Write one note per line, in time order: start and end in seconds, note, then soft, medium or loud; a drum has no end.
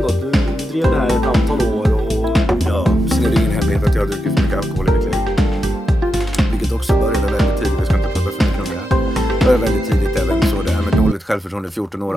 0.00 0.81 C4 loud
0.00 0.81 D#4 medium
0.00 0.81 G4 medium
0.00 0.82 A#4 medium
0.00 0.82 D5 loud
0.09 0.19 F2 medium
0.09 closed hi-hat medium
0.09 open hi-hat loud
0.33 0.43 C5 loud
0.33 kick loud
0.33 snare loud
0.33 closed hi-hat medium
0.48 0.51 G3 medium
0.48 closed hi-hat soft
0.59 closed hi-hat medium
0.59 open hi-hat loud
0.84 0.95 A1 loud
0.84 1.32 A3 medium
0.84 1.32 C4 medium
0.84 1.32 E4 medium
0.84 0.88 G4 loud
0.84 1.32 G4 medium
0.84 1.32 B4 loud
0.84 1.03 C5 medium
0.84 kick loud
0.84 closed hi-hat medium
1.09 1.25 A1 medium
1.09 1.16 G3 loud
1.09 1.29 A4 medium
1.09 cross-stick medium
1.09 closed hi-hat medium
1.09 open hi-hat loud
1.23 1.32 G1 loud
1.23 1.28 G4 loud
1.23 snare soft
1.34 2.83 A3 loud
1.34 2.83 C4 medium
1.34 2.83 E4 medium
1.34 1.38 E4 medium
1.34 2.83 G4 medium
1.34 2.83 B4 loud
1.34 kick loud
1.34 snare loud
1.34 closed hi-hat medium
1.48 snare medium
1.60 1.71 A1 medium
1.60 1.66 G4 loud
1.60 closed hi-hat medium
1.60 open hi-hat loud
1.85 1.89 G4 loud
1.85 kick loud
1.85 closed hi-hat medium
1.99 2.07 G4 medium
2.10 2.57 A1 medium
2.10 closed hi-hat medium
2.10 open hi-hat loud
2.24 2.42 E4 medium
2.35 2.45 C5 loud
2.35 kick loud
2.35 snare loud
2.35 closed hi-hat medium
2.49 2.52 G3 medium
2.49 closed hi-hat soft
2.61 2.81 E2 medium
2.61 closed hi-hat medium
2.61 open hi-hat loud
2.86 2.97 D2 loud
2.86 3.33 D3 medium
2.86 3.34 F3 medium
2.86 3.05 A3 medium
2.86 3.34 A3 medium
2.86 3.34 C4 medium
2.86 3.34 E4 loud
2.86 2.90 G4 loud
2.86 kick loud
2.86 closed hi-hat medium
3.11 3.26 D2 medium
3.11 3.17 G3 loud
3.11 3.20 C4 medium
3.11 cross-stick medium
3.11 closed hi-hat medium
3.11 open hi-hat loud
3.25 3.34 C2 medium
3.25 3.32 C4 medium
3.25 3.30 G4 loud
3.25 snare soft
3.36 4.23 D3 medium
3.36 4.23 F3 medium
3.36 4.23 A3 medium
3.36 4.23 C4 medium
3.36 4.23 E4 loud
3.36 3.40 F4 medium
3.36 kick loud
3.36 snare loud
3.36 closed hi-hat medium
3.62 3.72 D2 medium
3.62 3.68 G4 loud
3.62 closed hi-hat medium
3.62 open hi-hat loud
3.75 kick medium
3.87 3.91 G4 loud
3.87 kick loud
3.87 closed hi-hat medium
4.01 4.08 G4 medium
4.12 4.16 G4 medium
4.12 closed hi-hat medium
4.12 open hi-hat loud
4.25 4.85 D3 medium
4.25 4.85 F3 medium
4.25 4.85 A3 medium
4.25 4.85 C4 medium
4.25 4.85 E4 medium
4.37 4.43 G4 loud
4.37 kick loud
4.37 snare loud
4.37 closed hi-hat medium
4.51 4.54 G4 medium
4.51 closed hi-hat soft
4.62 4.66 G4 medium
4.62 closed hi-hat medium
4.62 open hi-hat loud
4.76 4.85 D1 medium
4.76 closed hi-hat soft
4.87 4.98 G1 loud
4.87 5.35 G3 loud
4.87 5.35 A#3 medium
4.87 5.35 D4 medium
4.87 5.35 F4 medium
4.87 4.91 G4 loud
4.87 5.35 A4 loud
4.87 5.07 A#4 medium
4.87 11.12 C5 medium
4.87 kick loud
4.87 closed hi-hat medium
5.13 5.28 G1 medium
5.13 5.19 G3 loud
5.13 5.32 G4 medium
5.13 cross-stick medium
5.13 closed hi-hat medium
5.13 open hi-hat loud
5.27 5.36 F1 loud
5.27 5.32 G4 loud
5.27 snare soft
5.38 6.62 G3 medium
5.38 6.63 A#3 medium
5.38 6.63 D4 medium
5.38 5.42 F4 medium
5.38 6.63 F4 medium
5.38 6.63 A4 loud
5.38 kick loud
5.38 snare loud
5.38 closed hi-hat medium
5.52 snare medium
5.63 5.74 G1 medium
5.63 5.69 G4 loud
5.63 closed hi-hat medium
5.63 open hi-hat loud
5.88 5.92 G4 loud
5.88 kick loud
5.88 closed hi-hat medium
6.02 6.10 F4 medium
6.02 6.10 G4 medium
6.14 6.60 G1 medium
6.14 6.22 F4 medium
6.14 snare medium
6.14 closed hi-hat medium
6.14 open hi-hat loud
6.21 snare medium
6.21 closed hi-hat medium
6.27 snare medium
6.27 closed hi-hat medium
6.33 snare medium
6.33 closed hi-hat medium
6.38 6.48 C5 loud
6.38 kick loud
6.38 snare loud
6.38 closed hi-hat medium
6.53 6.56 G3 medium
6.53 closed hi-hat soft
6.64 6.84 C2 medium
6.64 closed hi-hat medium
6.64 open hi-hat loud
6.89 7.00 C2 loud
6.89 7.37 C4 loud
6.89 7.37 D#4 medium
6.89 7.28 G4 loud
6.89 7.37 G4 medium
6.89 6.93 G4 loud
6.89 7.37 A#4 medium
6.89 7.37 D5 loud
6.89 kick loud
6.89 closed hi-hat medium
7.14 7.30 C2 medium
7.14 7.21 G3 loud
7.14 cross-stick medium
7.14 closed hi-hat medium
7.14 open hi-hat loud
7.28 7.37 A#1 loud
7.28 7.33 G4 loud
7.28 snare soft
7.39 8.88 C4 loud
7.39 8.88 D#4 medium
7.39 7.43 F4 medium
7.39 8.88 G4 medium
7.39 8.88 A#4 medium
7.39 8.88 D5 loud
7.39 kick loud
7.39 snare loud
7.39 closed hi-hat medium
7.65 7.76 C2 medium
7.65 7.71 G4 loud
7.65 closed hi-hat medium
7.65 open hi-hat loud
7.79 kick medium
7.90 7.94 G4 loud
7.90 kick loud
7.90 closed hi-hat medium
8.04 8.12 G4 medium
8.15 8.26 F2 medium
8.15 closed hi-hat medium
8.15 open hi-hat loud
8.40 8.50 C5 loud
8.40 kick loud
8.40 snare loud
8.40 closed hi-hat medium
8.54 8.57 G3 medium
8.54 closed hi-hat soft
8.66 closed hi-hat medium
8.66 open hi-hat loud
8.91 9.02 A1 loud
8.91 9.39 A3 loud
8.91 9.39 C4 medium
8.91 9.39 E4 medium
8.91 8.95 G4 loud
8.91 9.39 G4 medium
8.91 9.39 B4 loud
8.91 9.10 C5 medium
8.91 kick loud
8.91 closed hi-hat medium
9.16 9.31 A1 medium
9.16 9.22 G3 loud
9.16 9.35 A4 loud
9.16 cross-stick medium
9.16 closed hi-hat medium
9.16 open hi-hat loud
9.30 9.39 G1 loud
9.30 9.35 G4 loud
9.30 snare medium
9.41 10.90 A3 medium
9.41 10.90 C4 medium
9.41 10.90 E4 medium
9.41 9.45 E4 medium
9.41 10.90 G4 medium
9.41 10.90 B4 loud
9.41 kick loud
9.41 snare loud
9.41 closed hi-hat medium
9.55 snare medium
9.67 9.77 A1 medium
9.67 9.73 G4 loud
9.67 closed hi-hat medium
9.67 open hi-hat loud
9.92 9.96 G4 loud
9.92 kick loud
9.92 closed hi-hat medium
10.05 10.13 G4 medium
10.17 10.63 A1 medium
10.17 closed hi-hat medium
10.17 open hi-hat loud
10.31 10.49 E4 medium
10.42 10.52 C5 loud
10.42 kick loud
10.42 snare loud
10.42 closed hi-hat medium
10.56 10.59 G3 medium
10.56 closed hi-hat soft
10.67 10.88 E2 medium
10.67 snare loud
10.67 closed hi-hat medium
10.67 open hi-hat loud
10.81 snare soft
10.92 11.03 D2 loud
10.92 11.12 D3 loud
10.92 11.12 F3 medium
10.92 11.12 A3 medium
10.92 11.12 C4 medium
10.92 11.12 E4 loud
10.92 10.96 G4 loud
10.92 kick loud
10.92 closed hi-hat medium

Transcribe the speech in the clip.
då? Du, du drev det här ett antal år och... Ja, sen är det ingen hemlighet att jag har druckit för mycket alkohol i mitt liv. Vilket också började väldigt tidigt, vi ska inte prata för mycket om det. Började väldigt tidigt även så där med dåligt självförtroende, 14 år.